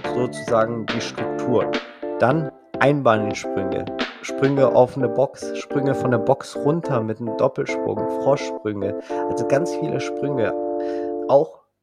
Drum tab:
HH |x---x---x---x---|----------------|----------------|----------------|
CP |------x-----x---|------------x---|----------------|----------------|
SD |------o-----o---|------------o--o|----------------|----------------|
BD |o--o--o---------|o--o---o--oo----|----------------|----------------|

HH |----------------|
CP |----------------|
SD |----------------|
BD |----------------|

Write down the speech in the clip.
sozusagen die Strukturen. Dann Einbahnsprünge. Sprünge auf eine Box, Sprünge von der Box runter mit einem Doppelsprung, Froschsprünge, also ganz viele Sprünge. Auch